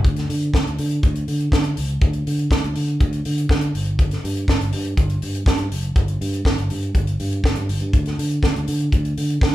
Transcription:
0.04 D2, kick, closed hi-hat
0.16 snare, closed hi-hat
0.29 D3, open hi-hat
0.42 closed hi-hat
0.54 D2, kick, snare
0.66 D2, closed hi-hat
0.78 D3, open hi-hat
0.91 closed hi-hat
1.03 D2, kick, closed hi-hat
1.15 closed hi-hat
1.28 D3, open hi-hat
1.40 closed hi-hat
1.52 D3, kick, snare
1.64 closed hi-hat
1.77 C#2, open hi-hat
1.88 closed hi-hat
2.01 D2, kick, closed hi-hat
2.13 closed hi-hat
2.27 D3, open hi-hat
2.39 closed hi-hat
2.51 D2, kick, snare
2.64 D2, closed hi-hat
2.75 D3, open hi-hat
2.88 closed hi-hat
3.00 D2, kick, closed hi-hat
3.12 closed hi-hat
3.25 D3, open hi-hat
3.38 closed hi-hat
3.49 D3, kick, snare
3.61 closed hi-hat
3.75 G1, open hi-hat
3.86 closed hi-hat
3.99 kick, closed hi-hat
4.11 snare, closed hi-hat
4.24 G2, open hi-hat
4.37 closed hi-hat
4.48 G1, kick, snare
4.61 G1, closed hi-hat
4.72 G2, open hi-hat
4.85 closed hi-hat
4.97 G1, kick, closed hi-hat
5.09 closed hi-hat
5.22 G2, open hi-hat
5.35 closed hi-hat
5.46 G2, kick, snare
5.58 closed hi-hat
5.71 F#1, open hi-hat
5.83 closed hi-hat
5.96 G1, kick, closed hi-hat
6.08 closed hi-hat
6.21 G2, open hi-hat
6.33 closed hi-hat
6.45 G1, kick, snare
6.58 G1, closed hi-hat
6.70 G2, open hi-hat
6.82 closed hi-hat
6.95 G1, kick, closed hi-hat
7.07 closed hi-hat
7.19 G2, open hi-hat
7.32 closed hi-hat
7.44 G1, kick, snare
7.55 G2, closed hi-hat
7.69 G1, open hi-hat
7.80 G2, closed hi-hat
7.93 D2, kick, closed hi-hat
8.05 snare, closed hi-hat
8.18 D3, open hi-hat
8.31 closed hi-hat
8.43 D2, kick, snare
8.56 D2, closed hi-hat
8.67 D3, open hi-hat
8.80 closed hi-hat
8.92 D2, kick, closed hi-hat
9.05 closed hi-hat
9.17 D3, open hi-hat
9.30 closed hi-hat
9.41 D3, kick, snare

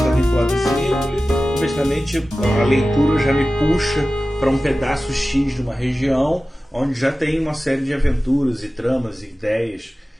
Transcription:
Already playing: C2 A#3 C4 D#4
0.00 G4
0.13 F4, kick, open hi-hat
0.23 A#1, open hi-hat
0.49 G4, closed hi-hat
0.65 C4 C#4 F4 G#4, snare, open hi-hat
0.75 F1 G#4, open hi-hat
0.91 C4 C#4 F4 G#4
1.01 closed hi-hat
1.18 C#2, open hi-hat
1.28 D#2 A#3 C#4 F4 G#4, open hi-hat
1.56 closed hi-hat
1.73 open hi-hat
1.84 A#1, open hi-hat
2.12 closed hi-hat
2.31 G#2, muted upright bass stroke, open hi-hat
2.38 G#3
2.43 G#1 A#3 G#4, kick, crash
2.50 C4
2.56 G#4
2.61 cymbal swell
2.74 A#4
2.81 D#5
2.89 G5
2.99 A#5
3.09 D#6
3.19 G6
3.31 A#6

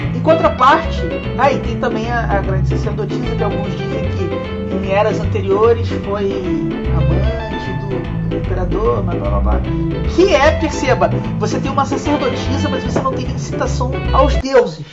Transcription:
0.03 A2 E3
0.30 A2 E3 C#4 E4 G4 B4 E5
0.43 E2 A2 F#3
0.59 F#5
0.70 A2 F#3 C#4 E4 G4 B4 E5
0.84 C#2 A2 F#3 C#5
0.98 B4
1.10 A2 F#3 C#4 E4 G4 C#5, muted upright bass stroke
1.23 B1 A2 G3 A4
1.50 A2 G3 C#4 E4 G4 B4
1.63 D2 D3 A3
1.90 D3 A3 C4 E4 F#4 A4
2.03 B1 D3 B3
2.30 D3 B3 C4 E4 F#4 A4
2.43 C2 D3 B3
2.70 D3 B3 C4 E4 F#4 A4
2.84 D2 D3 C4
3.10 D3 C4 E4 F#4 A4
3.23 A1 A2 E3 A4
3.39 G4
3.50 A2 E3 C#4 E4 G4 B4 C5
3.63 C#2 A2 F#3 A4
3.79 G4
3.91 A2 F#3 C#4 E4 G4 C5 C#5
4.03 F#2 A2 F#3 A4
4.19 G4
4.31 A2 F#3 C#4 E4 G4 B4 C5
4.43 E2 A2 G3 A4
4.71 A2 G3 C#4 E4 G4 C#5
4.83 A2 E3
5.11 A2 E3 C#4 E4 G4 B4
5.23 G2 A2 F#3
5.51 A2 F#3 C#4 E4 G4 B4
5.63 F#2 A2 F#3
5.91 A2 F#3 C#4 E4 G4 B4
6.03 E2 A2 G3
6.30 A2 G3 C#4 E4 G4 B4, muted upright bass stroke
6.44 D2 D3 A3 E4
6.70 D3 A3 C4 E4 F#4 A4
6.84 C2 D3 B3
7.01 C5
7.10 D3 B3 C4 E4 F#4 A4 D5
7.23 D2 D3 B3 E5
7.40 A5
7.51 D3 B3 C4 E4 F#4 A4 A5
7.64 A#1 D3 C4
7.91 D3 C4 E4 F#4 B4
8.04 A1 A2 E3
8.31 A2 E3 C#4 E4 G4 B4
8.44 G1 A2 F#3
8.71 A2 F#3 C#4 E4 G4 A4
8.85 A1 A2 F#3
9.11 A2 F#3 C#4 E4 G4 B4
9.24 B1 A2 G3
9.52 A2 G3 C#4 E4 G4 C#5
9.64 C#2 A2 E3 E4
9.91 A2 E3 C#4 E4 G4 A4 B4
10.04 D2 A2 F#3
10.21 C5
10.31 A2 F#3 C#4 E4 G4 B4 C5
10.44 E2 A2 F#3 E5
10.60 A5
10.71 A2 F#3 C#4 E4 G4 B4 A5
10.85 A2 B2 G3
11.11 A2 G3 C#4 E4 G4 B4, muted upright bass stroke
11.24 A2 E3
11.51 A2 E3 C#4 E4 G4 B4
11.65 G#2 A2 F#3
11.91 A2 F#3 C#4 E4 G4 A4, muted upright bass stroke
12.05 G2 A2 F#3 G4 C5
12.19 G4 C5
12.31 A2 F#3 C#4 E4 G4 A4 B4
12.45 F#2 A2 G3 E4 A4
12.60 A4
12.72 A2 G3 C#4 E4 G4 A4
12.85 E2 B2
13.12 E2 B2 D4 F#4 G#4 B4
13.25 D2 E2 C#3
13.52 E2 C#3 D4 F#4 G#4 D5, muted upright bass stroke
13.65 C#2 E2 C#3
13.92 E2 C#3 D4 F#4 G#4 C#5
14.05 B1 E2 D3 B4
14.21 C#5
14.32 E2 D3 D4 F#4 G#4 C#5 E5

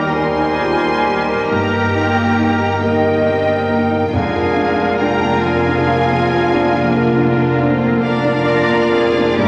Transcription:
Already playing: D#2 G3 D#4 G4 A#4 G5 A#5
0.12 G3 D#4 A#4 C5 G#5 C6
0.38 D#4
0.59 F4 G4 G#4
0.83 A#3
1.04 G4
1.28 A#4
1.48 G1 G2 D#3 A#3 D#4 G4 A#4 G5 A#5
1.73 A#4
1.95 D#4 F4
2.17 A#4
2.39 D#4
2.61 A#3
2.81 A#3 D#4 G4 A#4 D#5 G5
3.05 D#4
3.25 C4 D4 A#4
3.48 A#3
3.70 A#3 D#4 A#4
3.91 D#4
4.13 F1 F2 D3 G#3 A#3 D4 F4 G#4 A#4 F5 G#5
4.35 A#4
4.56 D4
4.79 A#4
4.99 D4 A#4 G5 A#5
5.24 A#3
5.43 C4 F4 G#4 A#4 F5 G#5
5.68 D4
5.89 A#4
6.11 A#3
6.31 A#4
6.52 D4
6.74 F3 A#3 D4 F4
6.96 A#4
7.15 D4
7.39 A#4
7.57 C4 D4
7.81 A#3
8.00 D4 F4 A#4 D5 F5
8.23 D4
8.44 D4 A#4
8.69 A#3
8.92 C4 G#4 A#4
9.16 D4
9.38 G1 G2 D#3 A#3 D#4 G4 A#4 D5 A#5 D6

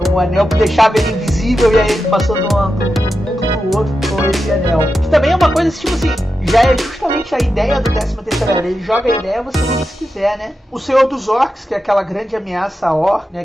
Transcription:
0.05 D#2 D#3 F#3 A#3 C#5, kick, closed hi-hat
0.35 F#4 A#4
0.51 D#2 A#3 D#4 F#4 C#5 D#5, kick
0.67 closed hi-hat
0.97 A#1 A#3 D#4 F#4 A#4 D#5, kick, snare
1.13 B4
1.28 F#1 F3, kick, closed hi-hat
1.58 F#4 A#4, snare
1.73 F#1 C#4 F4 F#4 A#4, cross-stick
1.89 snare, closed hi-hat
2.04 C#5
2.19 F#4 A#4, kick
2.34 C#4 F4 F#4 A#4 C#5
2.50 G#1 B2 G#4, kick, closed hi-hat
2.80 G#4 A#4 B4
2.96 G#1 B3 D#4 G#4 B4, kick
3.11 closed hi-hat
3.27 B4
3.42 A#1 B3 D#4 G#4 B4 D#5
3.72 C#2 C#3 G#3 F4, closed hi-hat
4.03 G#4 C#5, snare
4.18 C#2 C#4 F4 G#4 C#5, cross-stick
4.33 snare, closed hi-hat
4.49 C#5
4.64 A#1 G#4 B4
4.79 C#4 F4 G#4 A#4 C#5
4.95 D#2, kick, closed hi-hat
5.25 F#4 A#4
5.40 D#2 A#3 D#4 F#4 A#4, kick
5.56 closed hi-hat
5.86 A#1 F#4 A#4, snare
6.02 A#3 D#4 F#4 A#4, kick
6.18 F#1, closed hi-hat
6.48 F#4 A#4, snare
6.63 F#1 C#4 F4 F#4 A#4, kick
6.78 snare, closed hi-hat
7.09 C#4 F4 F#4 A#4
7.40 G#1, kick, closed hi-hat
7.70 G#4 A#4
7.85 G#1 B3 D#4 G#4 C#5, kick
8.01 closed hi-hat
8.31 A#1 G#4 A#4, snare
8.46 B3 D#4 G#4 A#4
8.92 G#4 C#5
9.08 C#4 F4 G#4 D#5
9.54 D#2 D#4 F#4 A#4 D#5, kick, crash

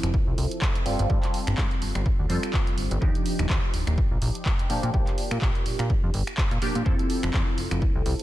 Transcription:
Already playing: F3 C4 E4 A4
0.03 F1, finger snap, closed hi-hat
0.14 kick
0.27 C2
0.38 C2, open hi-hat
0.51 closed hi-hat
0.62 kick, clap
0.75 closed hi-hat
0.85 G1 G3 C4 F4 A4, open hi-hat
0.99 G1, closed hi-hat
1.09 G2 G3 C4 F4 A4, kick
1.23 clap, closed hi-hat
1.34 open hi-hat
1.47 G1, finger snap, closed hi-hat
1.58 G2, kick, clap
1.71 closed hi-hat
1.82 G1, open hi-hat
1.95 G1, finger snap, closed hi-hat
2.06 kick
2.19 D2
2.29 F2 G3 C4 F4 A4, open hi-hat
2.43 finger snap, closed hi-hat
2.54 kick, clap
2.67 closed hi-hat
2.78 G1, open hi-hat
2.91 G1, closed hi-hat
3.01 D#2 F3 D4 D#4 G4, kick
3.15 closed hi-hat
3.26 open hi-hat
3.39 D#1, finger snap, closed hi-hat
3.50 D#2, kick, clap
3.74 D#1, open hi-hat
3.87 D#1, finger snap, closed hi-hat
3.98 kick
4.11 A#1
4.22 A#1, open hi-hat
4.35 closed hi-hat
4.46 kick, clap
4.59 closed hi-hat
4.70 A#2 F3 A#3 D4 G4, open hi-hat
4.83 A#2, closed hi-hat
4.93 A#1 F3 A#3 D4 G4, kick
5.07 clap, closed hi-hat
5.18 open hi-hat
5.31 A#2, finger snap, closed hi-hat
5.42 A#1, kick, clap
5.55 closed hi-hat
5.66 A#2, open hi-hat
5.79 A#2, finger snap, closed hi-hat
5.90 kick
6.03 F2
6.14 G1, open hi-hat
6.27 finger snap, closed hi-hat
6.38 kick, clap
6.51 A#2, closed hi-hat
6.62 A#2 F3 A#3 D4 G4, open hi-hat
6.75 A#2, closed hi-hat
6.85 F2 F3 C4 E4 A4, kick
6.99 closed hi-hat
7.10 open hi-hat
7.23 F1, finger snap, closed hi-hat
7.34 F2, kick, clap
7.58 F1, open hi-hat
7.71 F1, finger snap, closed hi-hat
7.82 kick
7.95 C2
8.06 C2, open hi-hat
8.19 closed hi-hat

